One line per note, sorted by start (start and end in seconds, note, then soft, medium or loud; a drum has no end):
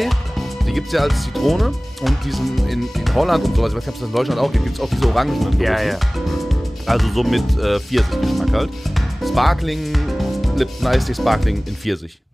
0.00 4.05 B4 medium
0.00 4.05 B5 medium
0.00 cabasa medium
0.11 kick loud
0.11 clap loud
0.11 closed hi-hat medium
0.11 cabasa medium
0.25 cross-stick medium
0.25 closed hi-hat soft
0.25 cabasa soft
0.36 0.45 C2 loud
0.36 open hi-hat loud
0.49 closed hi-hat medium
0.49 cabasa medium
0.61 0.69 C2 medium
0.61 0.75 G3 medium
0.61 0.75 C4 medium
0.61 0.75 D4 medium
0.61 0.75 E4 medium
0.61 0.75 B4 medium
0.61 kick loud
0.61 closed hi-hat medium
0.61 cabasa medium
0.74 closed hi-hat medium
0.74 cabasa medium
0.85 open hi-hat loud
0.99 1.06 G1 medium
0.99 cross-stick medium
0.99 closed hi-hat medium
0.99 cabasa medium
1.10 1.19 C2 medium
1.10 kick loud
1.10 clap loud
1.10 closed hi-hat medium
1.10 cabasa medium
1.24 cabasa soft
1.34 1.48 G3 loud
1.34 1.48 C4 medium
1.34 1.48 D4 medium
1.34 1.48 E4 medium
1.34 1.49 B4 loud
1.34 open hi-hat loud
1.48 1.55 G1 medium
1.48 closed hi-hat medium
1.48 cabasa medium
1.59 kick loud
1.59 closed hi-hat medium
1.59 cabasa medium
1.73 closed hi-hat soft
1.73 cabasa medium
1.84 open hi-hat loud
1.97 cabasa medium
2.07 kick loud
2.07 clap loud
2.07 closed hi-hat loud
2.07 cabasa medium
2.21 cross-stick medium
2.21 closed hi-hat medium
2.21 cabasa medium
2.33 2.41 C2 loud
2.33 open hi-hat loud
2.46 closed hi-hat medium
2.46 cabasa medium
2.57 2.66 C2 loud
2.57 2.71 G3 medium
2.57 2.71 C4 medium
2.57 2.71 D4 medium
2.57 2.72 E4 medium
2.57 2.72 B4 medium
2.57 kick loud
2.57 closed hi-hat loud
2.57 cabasa medium
2.70 closed hi-hat medium
2.70 cabasa medium
2.82 open hi-hat loud
2.95 3.03 G1 medium
2.95 cross-stick medium
2.95 closed hi-hat medium
2.95 cabasa medium
3.06 3.15 C2 medium
3.06 kick loud
3.06 clap loud
3.06 closed hi-hat medium
3.06 cabasa medium
3.20 closed hi-hat soft
3.20 cabasa soft
3.31 3.45 G3 loud
3.31 3.45 C4 medium
3.31 3.45 D4 medium
3.31 3.45 E4 medium
3.31 3.45 B4 loud
3.31 muted slap bass stroke soft
3.31 open hi-hat loud
3.44 3.52 G1 medium
3.44 closed hi-hat medium
3.44 cabasa medium
3.55 kick loud
3.55 closed hi-hat medium
3.55 swell medium
3.55 cabasa medium
3.69 closed hi-hat medium
3.69 cabasa soft
3.81 open hi-hat loud
3.95 cabasa medium
4.30 snare medium
4.42 snare medium
4.54 4.63 D2 loud
4.54 4.68 F3 medium
4.54 4.68 C4 medium
4.54 4.68 D4 medium
4.54 4.68 E4 medium
4.54 4.68 A4 medium
4.54 kick loud
4.54 closed hi-hat loud
4.54 crash loud
4.54 cabasa medium
4.67 closed hi-hat medium
4.67 cabasa soft
4.78 open hi-hat loud
4.91 4.99 C2 medium
4.91 cross-stick medium
4.91 closed hi-hat medium
4.91 cabasa medium
5.03 5.12 D2 medium
5.03 kick loud
5.03 clap loud
5.03 closed hi-hat medium
5.03 cabasa medium
5.16 closed hi-hat medium
5.16 cabasa soft
5.28 5.42 F3 loud
5.28 5.42 C4 medium
5.28 5.42 D4 medium
5.28 5.42 E4 medium
5.28 5.42 A4 loud
5.28 open hi-hat loud
5.41 5.48 C2 medium
5.41 closed hi-hat medium
5.41 cabasa medium
5.52 kick loud
5.52 closed hi-hat loud
5.52 cabasa medium
5.66 closed hi-hat medium
5.66 cabasa medium
5.77 open hi-hat loud
5.90 cabasa medium
6.01 kick loud
6.01 clap loud
6.01 closed hi-hat medium
6.01 cabasa medium
6.14 6.48 F3 loud
6.14 6.48 C4 medium
6.14 6.48 D4 medium
6.14 6.48 E4 medium
6.14 6.49 B4 loud
6.14 cross-stick medium
6.14 cabasa soft
6.26 6.35 D2 loud
6.26 open hi-hat medium
6.40 closed hi-hat medium
6.40 cabasa medium
6.51 6.60 D2 loud
6.51 6.65 F3 medium
6.51 6.65 C4 medium
6.51 6.65 D4 medium
6.51 6.65 E4 medium
6.51 6.65 A4 medium
6.51 kick loud
6.51 closed hi-hat loud
6.51 cabasa medium
6.65 closed hi-hat medium
6.65 cabasa soft
6.76 open hi-hat loud
6.88 6.96 C2 medium
6.88 cross-stick medium
6.88 closed hi-hat medium
6.88 cabasa medium
7.00 7.08 D2 medium
7.00 kick loud
7.00 clap loud
7.00 closed hi-hat medium
7.00 cabasa medium
7.13 closed hi-hat soft
7.13 cabasa medium
7.24 7.38 F3 loud
7.24 7.38 C4 medium
7.24 7.38 D4 medium
7.24 7.39 E4 medium
7.24 7.39 A4 loud
7.24 muted slap bass stroke soft
7.24 open hi-hat medium
7.37 7.45 C2 medium
7.37 closed hi-hat medium
7.37 cabasa medium
7.49 kick loud
7.49 closed hi-hat loud
7.49 cabasa medium
7.62 closed hi-hat medium
7.62 cabasa soft
7.74 open hi-hat loud
7.87 cabasa medium
7.98 kick loud
7.98 clap loud
7.98 closed hi-hat medium
7.98 cabasa medium
8.11 8.45 G3 loud
8.11 8.45 C4 medium
8.11 8.45 D4 medium
8.11 8.45 E4 medium
8.11 8.45 C5 loud
8.11 cross-stick medium
8.11 cabasa soft
8.23 8.31 C2 loud
8.23 open hi-hat loud
8.37 closed hi-hat medium
8.37 cabasa medium
8.47 8.56 C2 loud
8.47 8.61 G3 medium
8.47 8.61 C4 medium
8.47 8.61 D4 medium
8.47 8.62 E4 medium
8.47 8.62 B4 loud
8.47 kick loud
8.47 closed hi-hat medium
8.47 cabasa medium
8.60 closed hi-hat medium
8.60 cabasa soft
8.72 open hi-hat loud
8.85 8.93 G1 medium
8.85 cross-stick medium
8.85 closed hi-hat medium
8.85 cabasa medium
8.97 9.05 C2 medium
8.97 kick loud
8.97 clap loud
8.97 closed hi-hat medium
8.97 cabasa medium
9.10 closed hi-hat medium
9.10 cabasa medium
9.21 9.35 G3 loud
9.21 9.35 C4 medium
9.21 9.35 D4 medium
9.21 9.35 E4 medium
9.21 9.35 B4 loud
9.21 open hi-hat loud
9.34 9.42 G1 medium
9.34 closed hi-hat medium
9.34 cabasa medium
9.46 kick loud
9.46 closed hi-hat medium
9.46 cabasa medium
9.59 closed hi-hat medium
9.59 cabasa soft
9.71 open hi-hat loud
9.85 cabasa medium
9.95 kick loud
9.95 clap loud
9.95 closed hi-hat medium
9.95 cabasa medium
10.08 10.41 G3 loud
10.08 10.41 C4 medium
10.08 10.42 D4 medium
10.08 10.42 E4 medium
10.08 10.42 C5 loud
10.08 cross-stick medium
10.08 cabasa soft
10.20 10.28 C2 loud
10.20 open hi-hat loud
10.32 closed hi-hat medium
10.32 cabasa medium
10.44 10.53 C2 loud
10.44 10.58 G3 medium
10.44 10.58 C4 medium
10.44 10.58 D4 medium
10.44 10.58 E4 medium
10.44 10.58 B4 loud
10.44 kick loud
10.44 closed hi-hat medium
10.44 cabasa medium
10.57 closed hi-hat medium
10.57 cabasa soft
10.68 open hi-hat loud
10.82 10.89 G1 medium
10.82 cross-stick medium
10.82 closed hi-hat medium
10.82 cabasa medium
10.93 11.02 C2 medium
10.93 kick loud
10.93 clap loud
10.93 closed hi-hat medium
10.93 cabasa medium
11.06 closed hi-hat medium
11.06 cabasa medium
11.18 11.32 G3 medium
11.18 11.32 C4 medium
11.18 11.32 D4 medium
11.18 11.32 E4 medium
11.18 11.32 B4 loud
11.18 muted slap bass stroke soft
11.18 open hi-hat medium
11.31 11.39 G1 medium
11.31 closed hi-hat medium
11.31 cabasa medium
11.42 kick loud
11.42 closed hi-hat medium
11.42 cabasa medium
11.56 closed hi-hat soft
11.56 cabasa soft
11.66 open hi-hat loud
11.80 cabasa medium